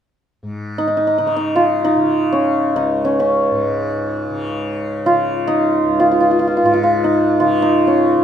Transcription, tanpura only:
0, 0, Header, 1, 2, 480
1, 0, Start_track
1, 0, Tempo, 500000
1, 7902, End_track
2, 0, Start_track
2, 0, Title_t, "Tanpura"
2, 0, Program_c, 0, 104
2, 410, Note_on_c, 0, 44, 44
2, 1142, Note_on_c, 0, 49, 46
2, 1889, Note_off_c, 0, 49, 0
2, 1889, Note_on_c, 0, 49, 51
2, 2632, Note_on_c, 0, 37, 44
2, 3367, Note_off_c, 0, 44, 0
2, 3371, Note_on_c, 0, 44, 45
2, 4122, Note_off_c, 0, 49, 0
2, 4122, Note_on_c, 0, 49, 45
2, 4857, Note_off_c, 0, 49, 0
2, 4857, Note_on_c, 0, 49, 47
2, 5602, Note_off_c, 0, 37, 0
2, 5606, Note_on_c, 0, 37, 44
2, 6362, Note_off_c, 0, 44, 0
2, 6366, Note_on_c, 0, 44, 50
2, 7111, Note_off_c, 0, 49, 0
2, 7111, Note_on_c, 0, 49, 54
2, 7848, Note_off_c, 0, 49, 0
2, 7848, Note_on_c, 0, 49, 47
2, 7902, Note_off_c, 0, 37, 0
2, 7902, Note_off_c, 0, 44, 0
2, 7902, Note_off_c, 0, 49, 0
2, 7902, End_track
0, 0, End_of_file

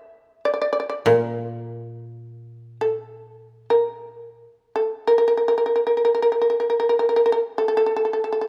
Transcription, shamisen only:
0, 0, Header, 1, 2, 480
1, 0, Start_track
1, 0, Tempo, 500000
1, 8143, End_track
2, 0, Start_track
2, 0, Title_t, "Shamisen"
2, 0, Program_c, 0, 106
2, 0, Note_on_c, 0, 76, 68
2, 384, Note_off_c, 0, 76, 0
2, 434, Note_on_c, 0, 74, 55
2, 504, Note_off_c, 0, 74, 0
2, 514, Note_on_c, 0, 74, 41
2, 579, Note_off_c, 0, 74, 0
2, 591, Note_on_c, 0, 74, 49
2, 671, Note_off_c, 0, 74, 0
2, 697, Note_on_c, 0, 74, 43
2, 754, Note_off_c, 0, 74, 0
2, 766, Note_on_c, 0, 74, 46
2, 847, Note_off_c, 0, 74, 0
2, 859, Note_on_c, 0, 74, 43
2, 939, Note_off_c, 0, 74, 0
2, 1026, Note_on_c, 0, 70, 53
2, 2655, Note_off_c, 0, 70, 0
2, 2699, Note_on_c, 0, 69, 49
2, 3505, Note_off_c, 0, 69, 0
2, 3554, Note_on_c, 0, 70, 47
2, 4538, Note_off_c, 0, 70, 0
2, 4565, Note_on_c, 0, 69, 44
2, 4838, Note_off_c, 0, 69, 0
2, 4872, Note_on_c, 0, 70, 57
2, 4951, Note_off_c, 0, 70, 0
2, 4973, Note_on_c, 0, 70, 37
2, 5048, Note_off_c, 0, 70, 0
2, 5066, Note_on_c, 0, 70, 41
2, 5140, Note_off_c, 0, 70, 0
2, 5159, Note_on_c, 0, 70, 34
2, 5232, Note_off_c, 0, 70, 0
2, 5262, Note_on_c, 0, 70, 41
2, 5329, Note_off_c, 0, 70, 0
2, 5354, Note_on_c, 0, 70, 34
2, 5420, Note_off_c, 0, 70, 0
2, 5433, Note_on_c, 0, 70, 39
2, 5505, Note_off_c, 0, 70, 0
2, 5526, Note_on_c, 0, 70, 31
2, 5596, Note_off_c, 0, 70, 0
2, 5632, Note_on_c, 0, 70, 36
2, 5695, Note_off_c, 0, 70, 0
2, 5732, Note_on_c, 0, 70, 30
2, 5790, Note_off_c, 0, 70, 0
2, 5806, Note_on_c, 0, 70, 39
2, 5871, Note_off_c, 0, 70, 0
2, 5900, Note_on_c, 0, 70, 33
2, 5963, Note_off_c, 0, 70, 0
2, 5975, Note_on_c, 0, 70, 41
2, 6045, Note_off_c, 0, 70, 0
2, 6066, Note_on_c, 0, 70, 31
2, 6135, Note_off_c, 0, 70, 0
2, 6159, Note_on_c, 0, 70, 32
2, 6225, Note_off_c, 0, 70, 0
2, 6239, Note_on_c, 0, 70, 30
2, 6309, Note_off_c, 0, 70, 0
2, 6335, Note_on_c, 0, 70, 34
2, 6402, Note_off_c, 0, 70, 0
2, 6430, Note_on_c, 0, 70, 30
2, 6494, Note_off_c, 0, 70, 0
2, 6525, Note_on_c, 0, 70, 36
2, 6586, Note_off_c, 0, 70, 0
2, 6617, Note_on_c, 0, 70, 34
2, 6676, Note_off_c, 0, 70, 0
2, 6713, Note_on_c, 0, 70, 41
2, 6769, Note_off_c, 0, 70, 0
2, 6806, Note_on_c, 0, 70, 33
2, 6860, Note_off_c, 0, 70, 0
2, 6877, Note_on_c, 0, 70, 39
2, 6938, Note_off_c, 0, 70, 0
2, 6967, Note_on_c, 0, 70, 37
2, 7019, Note_off_c, 0, 70, 0
2, 7030, Note_on_c, 0, 70, 43
2, 7103, Note_off_c, 0, 70, 0
2, 7278, Note_on_c, 0, 69, 48
2, 7346, Note_off_c, 0, 69, 0
2, 7375, Note_on_c, 0, 69, 35
2, 7438, Note_off_c, 0, 69, 0
2, 7460, Note_on_c, 0, 69, 39
2, 7525, Note_off_c, 0, 69, 0
2, 7550, Note_on_c, 0, 69, 33
2, 7614, Note_off_c, 0, 69, 0
2, 7646, Note_on_c, 0, 69, 34
2, 7707, Note_off_c, 0, 69, 0
2, 7727, Note_on_c, 0, 69, 29
2, 7791, Note_off_c, 0, 69, 0
2, 7807, Note_on_c, 0, 69, 34
2, 7875, Note_off_c, 0, 69, 0
2, 7911, Note_on_c, 0, 69, 30
2, 7972, Note_off_c, 0, 69, 0
2, 7992, Note_on_c, 0, 69, 34
2, 8056, Note_off_c, 0, 69, 0
2, 8077, Note_on_c, 0, 69, 32
2, 8125, Note_off_c, 0, 69, 0
2, 8143, End_track
0, 0, End_of_file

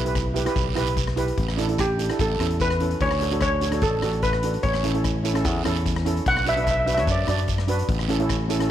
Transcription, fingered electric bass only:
0, 0, Header, 1, 2, 480
1, 0, Start_track
1, 0, Tempo, 407056
1, 1631, Time_signature, 4, 2, 24, 8
1, 10270, End_track
2, 0, Start_track
2, 0, Title_t, "Fingered electric bass"
2, 0, Program_c, 0, 33
2, 0, Note_on_c, 0, 35, 84
2, 547, Note_off_c, 0, 35, 0
2, 659, Note_on_c, 0, 35, 88
2, 874, Note_off_c, 0, 35, 0
2, 907, Note_on_c, 0, 35, 80
2, 1540, Note_off_c, 0, 35, 0
2, 1625, Note_on_c, 0, 33, 81
2, 2469, Note_off_c, 0, 33, 0
2, 2588, Note_on_c, 0, 33, 85
2, 2800, Note_off_c, 0, 33, 0
2, 2823, Note_on_c, 0, 40, 78
2, 3458, Note_off_c, 0, 40, 0
2, 3541, Note_on_c, 0, 38, 86
2, 4503, Note_on_c, 0, 33, 81
2, 4521, Note_off_c, 0, 38, 0
2, 4717, Note_off_c, 0, 33, 0
2, 4747, Note_on_c, 0, 33, 93
2, 5380, Note_off_c, 0, 33, 0
2, 5467, Note_on_c, 0, 33, 88
2, 6423, Note_off_c, 0, 33, 0
2, 6423, Note_on_c, 0, 40, 99
2, 6637, Note_off_c, 0, 40, 0
2, 6676, Note_on_c, 0, 40, 82
2, 7304, Note_off_c, 0, 40, 0
2, 7383, Note_on_c, 0, 35, 88
2, 8340, Note_off_c, 0, 35, 0
2, 8340, Note_on_c, 0, 42, 91
2, 8554, Note_off_c, 0, 42, 0
2, 8582, Note_on_c, 0, 42, 91
2, 9215, Note_off_c, 0, 42, 0
2, 9299, Note_on_c, 0, 33, 87
2, 10259, Note_off_c, 0, 33, 0
2, 10270, End_track
0, 0, End_of_file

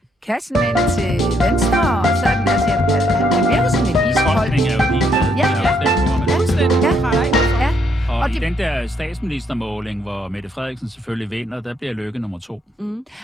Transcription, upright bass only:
0, 0, Header, 1, 2, 480
1, 0, Start_track
1, 0, Key_signature, -2, "major"
1, 0, Tempo, 424328
1, 626, Time_signature, 4, 2, 24, 8
1, 14709, End_track
2, 0, Start_track
2, 0, Title_t, "Upright bass"
2, 0, Program_c, 0, 32
2, 620, Note_on_c, 0, 34, 87
2, 925, Note_off_c, 0, 34, 0
2, 984, Note_on_c, 0, 41, 74
2, 1233, Note_on_c, 0, 34, 87
2, 1250, Note_off_c, 0, 41, 0
2, 1921, Note_off_c, 0, 34, 0
2, 2061, Note_on_c, 0, 41, 84
2, 2459, Note_off_c, 0, 41, 0
2, 2547, Note_on_c, 0, 31, 90
2, 2849, Note_off_c, 0, 31, 0
2, 2904, Note_on_c, 0, 38, 67
2, 3147, Note_on_c, 0, 31, 80
2, 3164, Note_off_c, 0, 38, 0
2, 3835, Note_off_c, 0, 31, 0
2, 3983, Note_on_c, 0, 35, 85
2, 4378, Note_off_c, 0, 35, 0
2, 4463, Note_on_c, 0, 36, 88
2, 4763, Note_off_c, 0, 36, 0
2, 4823, Note_on_c, 0, 43, 72
2, 5067, Note_on_c, 0, 36, 84
2, 5084, Note_off_c, 0, 43, 0
2, 5751, Note_off_c, 0, 36, 0
2, 5895, Note_on_c, 0, 43, 87
2, 6290, Note_off_c, 0, 43, 0
2, 6378, Note_on_c, 0, 41, 81
2, 6677, Note_off_c, 0, 41, 0
2, 6735, Note_on_c, 0, 36, 82
2, 6971, Note_on_c, 0, 41, 89
2, 6988, Note_off_c, 0, 36, 0
2, 7659, Note_off_c, 0, 41, 0
2, 7812, Note_on_c, 0, 36, 86
2, 8206, Note_off_c, 0, 36, 0
2, 8292, Note_on_c, 0, 34, 89
2, 13786, Note_off_c, 0, 34, 0
2, 14709, End_track
0, 0, End_of_file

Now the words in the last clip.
kassen ind til venstre, og sådan, altså, jeg, han, han virker sådan lidt Men iskold. befolkningen er jo ligeglade. Ja. De har jo Ja. stemt på ham Ja. Fuldstændig. Ja. Det praller af på folk. Ja, Og, Og og i det- den der statsministermåling, hvor Mette Frederiksen selvfølgelig vinder, der bliver Lykke nummer to. Men